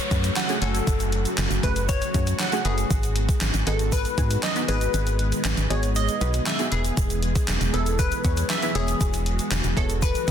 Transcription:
Already playing: C#3 F#3 A3 F#4 C#5, downlifter
0.11 F#2 A3 C#4 F#4 B4, kick, closed hi-hat, shaker
0.24 closed hi-hat, shaker
0.36 F#5, snare, clap, closed hi-hat, shaker
0.49 A3 C#4 F#4 G#4, closed hi-hat, shaker
0.62 F#1 A3 C#4 F#4 A4 G#5, closed hi-hat
0.75 closed hi-hat, shaker
0.87 F#1, kick, closed hi-hat, shaker
1.00 closed hi-hat, shaker
1.12 closed hi-hat
1.25 closed hi-hat, shaker
1.38 F#1, snare, clap, closed hi-hat, shaker
1.51 F#1, closed hi-hat, shaker
1.63 F#1 A3 C#4 F#4 G#4 B4, kick, closed hi-hat
1.76 closed hi-hat, shaker
1.89 C#5, kick, closed hi-hat, shaker
2.02 closed hi-hat, shaker
2.14 F#2 A3 C#4 F#4 G#4, kick, closed hi-hat, shaker
2.27 closed hi-hat, shaker
2.39 F#5, snare, clap, closed hi-hat, shaker
2.52 A3 C#4 F#4 G#4, closed hi-hat, shaker
2.65 F#1 A3 C#4 F#4 G#4 B4, closed hi-hat
2.78 closed hi-hat, shaker
2.90 G#1 D#3 G#3 B3, kick, closed hi-hat, shaker
3.03 closed hi-hat, shaker
3.16 closed hi-hat
3.29 kick, closed hi-hat, shaker
3.41 G#1, snare, clap, closed hi-hat, shaker
3.54 G#1, closed hi-hat, shaker
3.67 G#1 B3 D#4 F#4 G#4 A4, closed hi-hat
3.79 closed hi-hat, shaker
3.92 B4, kick, closed hi-hat, shaker
4.05 closed hi-hat, shaker
4.18 G#2 B3 D#4 F#4 G#4, kick, closed hi-hat, shaker
4.30 closed hi-hat, shaker
4.43 D#5, snare, clap, closed hi-hat, shaker
4.56 B3 D#4 F#4 B4, closed hi-hat, shaker
4.68 G#1 B3 D#4 F#4 G#4 B4, closed hi-hat
4.81 closed hi-hat, shaker
4.94 G#1 G#4, closed hi-hat, shaker
5.07 closed hi-hat, shaker
5.19 closed hi-hat
5.32 closed hi-hat, shaker
5.45 G#1, snare, clap, closed hi-hat, shaker
5.57 G#1, closed hi-hat, shaker
5.70 G#1 B3 D#4 F#4 G#4 C#5, closed hi-hat
5.83 closed hi-hat, shaker
5.95 D#5, closed hi-hat, shaker
6.08 closed hi-hat, shaker
6.21 B1 B3 D#4 F#4 B4, closed hi-hat, shaker
6.34 closed hi-hat, shaker
6.46 E5, snare, clap, closed hi-hat, shaker
6.59 B3 D#4 F#4 G#4, closed hi-hat, shaker
6.72 E1 E3 G#3 B3 E4 G#4 B4, closed hi-hat
6.85 closed hi-hat, shaker
6.97 E1, kick, closed hi-hat, shaker
7.10 closed hi-hat, shaker
7.22 closed hi-hat
7.35 kick, closed hi-hat, shaker
7.48 E1, snare, clap, closed hi-hat, shaker
7.61 E1, closed hi-hat, shaker
7.73 E1 B3 E4 G#4 A4 B4, closed hi-hat
7.86 closed hi-hat, shaker
7.99 B4, kick, closed hi-hat, shaker
8.12 closed hi-hat, shaker
8.24 E2 B3 E4 G#4 C#5, kick, closed hi-hat, shaker
8.37 closed hi-hat, shaker
8.50 E5, snare, clap, closed hi-hat, shaker
8.62 B3 E4 G#4 B4, closed hi-hat, shaker
8.75 E1 B3 E4 F#4 G#4 C#5, closed hi-hat
8.88 closed hi-hat, shaker
9.01 E1, kick, closed hi-hat, shaker
9.13 closed hi-hat, shaker
9.26 closed hi-hat
9.39 closed hi-hat, shaker
9.51 E1, snare, clap, closed hi-hat, shaker
9.64 E1, closed hi-hat, shaker
9.77 E1 B3 E4 G#4 A4 C#5, kick, closed hi-hat
9.89 closed hi-hat, shaker
10.02 B4, kick, closed hi-hat, shaker
10.15 closed hi-hat, shaker
10.27 shaker

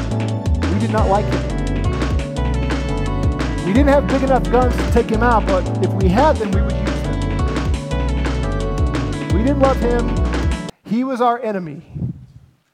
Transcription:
Already playing: G3 A3 B3 C#4 G4 B4 C#5 A5
0.03 closed hi-hat
0.11 A2 G3 A3 B3 C#4, closed hi-hat
0.20 snare, closed hi-hat
0.28 closed hi-hat
0.46 E2, kick, closed hi-hat
0.55 closed hi-hat
0.63 snare, closed hi-hat
0.72 A2, snare, closed hi-hat
0.80 open hi-hat
0.89 snare
0.97 B1 D3 A3 B3 C#4 A4 C#5 B5, kick, closed hi-hat, crash
1.15 D4, closed hi-hat
1.24 B1
1.32 snare, closed hi-hat
1.41 closed hi-hat
1.49 F#1 D3 A3 B3 C#4 E4, closed hi-hat
1.58 closed hi-hat
1.67 closed hi-hat
1.76 snare
1.84 B1 D3 A3 B3 D4 F#4, kick, closed hi-hat
1.93 snare, closed hi-hat
2.02 snare, closed hi-hat
2.10 F#1, kick
2.19 snare, open hi-hat
2.35 B1 D3 A3 B3 C#4 B4, closed hi-hat
2.45 snare
2.54 A4, closed hi-hat
2.63 B1, snare
2.71 snare, closed hi-hat
2.80 closed hi-hat
2.88 F#1 D3 A3 B3 C#4, closed hi-hat
2.97 closed hi-hat
3.06 F#4, closed hi-hat
3.23 B1 D3 A3 B3 D4, kick, closed hi-hat
3.32 closed hi-hat
3.40 E4, snare, closed hi-hat
3.49 F#1
3.58 open hi-hat
3.67 snare
3.74 B1 E3 F#3 A3 D4 F#4 D5 E5 A5, kick, closed hi-hat
3.92 F#4, closed hi-hat
4.01 B1
4.10 snare, closed hi-hat
4.19 closed hi-hat
4.27 F#1 E3 F#3 A3 D4, closed hi-hat
4.36 closed hi-hat
4.45 E4, closed hi-hat
4.53 snare
4.61 B1 E3 F#3 A3 E4, kick, closed hi-hat
4.71 snare, closed hi-hat
4.79 D4, snare, closed hi-hat
4.88 F#1, kick
4.97 C#4, snare, open hi-hat
5.13 A1 G3 A3 B3 C#4 A4 C#5 G5 B5, closed hi-hat
5.23 snare
5.31 closed hi-hat
5.40 A1, snare
5.49 snare, closed hi-hat
5.57 closed hi-hat
5.65 A2 G3 A3 B3 C#4, closed hi-hat
5.75 closed hi-hat
5.83 closed hi-hat
6.01 A1, kick, closed hi-hat
6.10 closed hi-hat
6.18 snare, closed hi-hat
6.27 E2
6.35 open hi-hat
6.44 snare
6.51 B1 D3 A3 B3 C#4 C#5 B5, kick, closed hi-hat
6.70 D4, closed hi-hat
6.79 B1
6.87 snare, closed hi-hat
6.96 closed hi-hat
7.04 F#1 D3 A3 B3 C#4 E4, closed hi-hat
7.13 closed hi-hat
7.22 closed hi-hat
7.30 snare
7.39 B1 D3 A3 B3 D4 F#4, kick, closed hi-hat
7.48 snare, closed hi-hat
7.56 snare, closed hi-hat
7.65 F#1, kick
7.74 snare, open hi-hat
7.90 B1 D3 A3 B3 C#4 B4, closed hi-hat
8.00 snare
8.09 A4, closed hi-hat
8.17 B1, snare
8.26 snare, closed hi-hat
8.35 closed hi-hat
8.43 F#1 D3 A3 B3 C#4 G4, closed hi-hat
8.52 closed hi-hat
8.60 F#4, closed hi-hat
8.77 B1 D3 A3 B3 D4, kick, closed hi-hat
8.87 closed hi-hat
8.95 snare, closed hi-hat
9.04 F#1
9.13 E4, open hi-hat
9.21 snare
9.29 B1 E3 F#3 A3 D4 F#4 E5 A5, kick, closed hi-hat
9.47 closed hi-hat
9.56 B1
9.65 E4, snare, closed hi-hat
9.73 closed hi-hat
9.81 F#1 E3 F#3 A3 D4, closed hi-hat
9.91 closed hi-hat
9.99 F#4, closed hi-hat
10.08 snare
10.17 B1 E3 F#3 A3 E4, kick, closed hi-hat
10.25 snare, closed hi-hat
10.34 E4, snare, closed hi-hat
10.43 F#1, kick
10.51 snare, open hi-hat

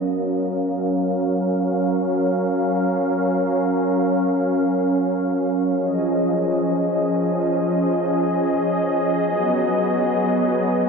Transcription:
Already playing: F#3 C#4 A#4 F5
5.77 F3 G#4 D#5
9.25 F#3 B3

